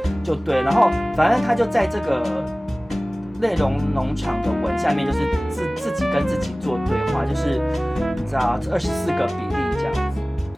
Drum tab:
HH |xxxxxxxx|xxxxxxxx|xxxxxxxx|xxxxxxxx|
SD |r--r--r-|--r--r--|r--r--r-|--r--r--|
BD |o--oo--o|o--oo--o|o---o---|o--oo--o|

HH |xxxxxxxx|xxxxxxxx|
SD |r--r--r-|--r--r--|
BD |o---o---|o--oo--o|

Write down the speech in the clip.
就对，然后反正他就在这个内容农场的文下面，就是自自己跟自己做对话，就是你知道这二十四个比例这样子。